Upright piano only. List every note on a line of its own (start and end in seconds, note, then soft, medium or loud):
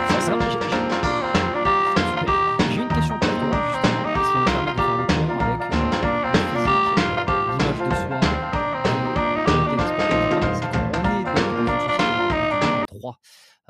0.08 0.21 D5 medium
0.08 0.21 F5 medium
0.08 0.21 A#5 medium
0.28 0.35 D5 medium
0.28 0.36 F5 medium
0.28 0.36 A#5 medium
0.39 0.52 D5 medium
0.39 0.52 F5 medium
0.39 0.53 A#5 medium
0.60 0.67 D5 medium
0.60 0.67 F5 medium
0.60 0.68 A#5 medium
0.71 0.83 D5 medium
0.71 0.84 F5 medium
0.71 0.84 A#5 loud
0.91 0.98 D5 medium
0.91 0.98 F5 medium
0.91 0.99 A#5 medium
1.03 1.15 D5 loud
1.03 1.15 F5 medium
1.03 1.15 A#5 loud
1.23 1.30 D5 medium
1.23 1.30 F5 medium
1.23 1.30 A#5 medium
1.34 1.46 D5 medium
1.34 1.46 F5 medium
1.34 1.46 A#5 medium
1.54 1.61 D5 medium
1.54 1.61 F5 medium
1.54 1.61 A#5 medium
1.65 1.77 D5 medium
1.65 1.78 F5 medium
1.65 1.78 A#5 loud
1.85 1.92 D5 medium
1.85 1.92 F5 medium
1.85 1.92 A#5 medium
1.95 2.08 D5 medium
1.95 2.08 F5 medium
1.95 2.09 A#5 medium
2.16 2.23 D5 medium
2.16 2.23 F5 medium
2.16 2.24 A#5 medium
2.27 2.39 D#5 loud
2.27 2.40 G5 medium
2.27 2.40 A#5 loud
2.47 2.54 D#5 medium
2.47 2.54 G5 medium
2.47 2.55 A#5 medium
2.59 2.71 G5 medium
2.59 2.71 A#5 medium
2.78 2.85 D#5 medium
2.78 2.86 G5 medium
2.78 2.86 A#5 loud
2.90 3.02 D#5 loud
2.90 3.03 G5 loud
2.90 3.03 A#5 loud
3.10 3.17 D#5 medium
3.10 3.17 G5 medium
3.10 3.17 A#5 medium
3.21 3.33 D#5 medium
3.21 3.34 G5 medium
3.21 3.34 A#5 medium
3.41 3.48 D#5 medium
3.41 3.48 G5 medium
3.41 3.49 A#5 medium
3.52 3.64 D#5 loud
3.52 3.64 G5 medium
3.52 3.65 A#5 loud
3.72 3.79 D#5 medium
3.72 3.79 G5 medium
3.72 3.80 A#5 medium
3.84 3.96 D#5 medium
3.84 3.96 G5 medium
3.84 3.97 A#5 medium
4.04 4.10 D#5 medium
4.04 4.11 G5 medium
4.04 4.11 A#5 medium
4.14 4.27 D#5 loud
4.14 4.27 G5 medium
4.14 4.27 A#5 loud
4.35 4.42 D#5 medium
4.35 4.42 G5 medium
4.35 4.42 A#5 medium
4.46 4.58 D#5 medium
4.46 4.59 G5 medium
4.46 4.59 A#5 medium
4.66 4.73 D#5 medium
4.66 4.73 G5 medium
4.66 4.74 A#5 medium
4.78 4.90 D5 loud
4.78 4.90 F5 medium
4.78 4.91 A#5 loud
4.98 5.04 D5 medium
4.98 5.05 F5 medium
4.98 5.05 A#5 medium
5.08 5.20 D5 medium
5.08 5.21 F5 medium
5.08 5.21 A#5 medium
5.29 5.36 D5 medium
5.29 5.36 F5 medium
5.29 5.36 A#5 loud
5.39 5.52 D5 loud
5.39 5.52 F5 loud
5.39 5.53 A#5 loud
5.60 5.67 D5 medium
5.60 5.67 F5 medium
5.60 5.67 A#5 loud
5.70 5.83 D5 medium
5.70 5.83 F5 medium
5.70 5.84 A#5 medium
5.91 5.98 D5 medium
5.91 5.98 F5 medium
5.91 5.99 A#5 medium
6.02 6.15 D5 loud
6.02 6.15 F5 medium
6.02 6.15 A#5 loud
6.23 6.29 D5 medium
6.23 6.30 F5 medium
6.23 6.30 A#5 medium
6.34 6.46 D5 medium
6.34 6.46 F5 medium
6.34 6.47 A#5 medium
6.54 6.61 D5 medium
6.54 6.61 F5 medium
6.54 6.61 A#5 medium
6.65 6.77 D5 medium
6.65 6.77 F5 medium
6.65 6.78 A#5 loud
6.85 6.92 D5 medium
6.85 6.92 F5 medium
6.85 6.92 A#5 medium
6.96 7.08 D5 medium
6.96 7.09 F5 medium
6.96 7.09 A#5 medium
7.16 7.23 D5 medium
7.16 7.23 F5 medium
7.16 7.24 A#5 medium
7.27 7.39 C5 loud
7.27 7.40 F5 medium
7.27 7.40 A5 loud
7.47 7.54 C5 medium
7.47 7.55 F5 medium
7.47 7.55 A5 medium
7.59 7.71 C5 medium
7.59 7.71 F5 medium
7.59 7.72 A5 medium
7.79 7.86 C5 medium
7.79 7.86 F5 medium
7.79 7.87 A5 loud
7.90 8.03 C5 loud
7.90 8.03 F5 loud
7.90 8.03 A5 loud
8.11 8.17 C5 medium
8.11 8.17 F5 medium
8.11 8.18 A5 loud
8.22 8.34 C5 medium
8.22 8.34 F5 medium
8.22 8.34 A5 medium
8.42 8.48 C5 medium
8.42 8.49 F5 medium
8.42 8.49 A5 medium
8.52 8.65 D#5 loud
8.52 8.65 G5 medium
8.52 8.65 A#5 loud
8.72 8.80 D#5 medium
8.72 8.80 G5 medium
8.72 8.80 A#5 medium
8.84 8.96 D#5 medium
8.84 8.97 G5 medium
8.84 8.97 A#5 medium
9.05 9.11 D#5 medium
9.05 9.12 G5 medium
9.05 9.12 A#5 medium
9.16 9.28 D#5 loud
9.16 9.28 G5 medium
9.16 9.29 A#5 loud
9.37 9.43 D#5 medium
9.37 9.43 G5 medium
9.37 9.44 A#5 medium
9.48 9.60 D#5 medium
9.48 9.60 G5 medium
9.48 9.60 A#5 medium
9.68 9.74 D#5 medium
9.68 9.75 G5 medium
9.68 9.75 A#5 medium
9.79 9.91 C5 loud
9.79 9.91 F5 medium
9.79 9.91 A5 loud
9.99 10.06 C5 medium
9.99 10.06 F5 medium
9.99 10.06 A5 medium
10.11 10.22 C5 medium
10.11 10.23 F5 medium
10.11 10.23 A5 medium
10.30 10.37 C5 medium
10.30 10.37 F5 medium
10.30 10.38 A5 loud
10.41 10.53 C5 loud
10.41 10.54 F5 loud
10.41 10.54 C6 loud
10.62 10.68 C5 medium
10.62 10.69 F5 medium
10.62 10.69 A5 loud
10.73 10.85 C5 medium
10.73 10.85 F5 medium
10.73 10.86 A5 loud
10.93 11.00 C5 medium
10.93 11.00 F5 medium
10.93 11.00 A5 loud
11.04 11.16 D5 loud
11.04 11.16 F5 loud
11.04 11.17 A#5 loud
11.24 11.31 D5 medium
11.24 11.31 F5 medium
11.24 11.31 A#5 medium
11.35 11.47 D5 medium
11.35 11.48 F5 medium
11.35 11.48 A#5 medium
11.55 11.62 D5 medium
11.55 11.63 F5 medium
11.55 11.63 G5 medium
11.67 11.79 D5 medium
11.67 11.79 F5 medium
11.67 11.79 A#5 loud
11.87 11.94 D5 medium
11.87 11.94 F5 medium
11.87 11.94 A#5 medium
11.99 12.11 D5 medium
11.99 12.11 F5 medium
11.99 12.11 A#5 medium
12.18 12.25 D5 medium
12.18 12.26 F5 medium
12.18 12.26 A#5 medium
12.30 12.42 D#5 medium
12.30 12.42 G5 medium
12.30 12.43 A#5 loud
12.49 12.56 D#5 medium
12.49 12.57 G5 medium
12.49 12.57 A#5 medium
12.60 12.73 D#5 medium
12.60 12.73 G5 medium
12.60 12.74 A#5 medium
12.81 12.85 D#5 medium
12.81 12.85 G5 medium
12.81 12.85 A#5 medium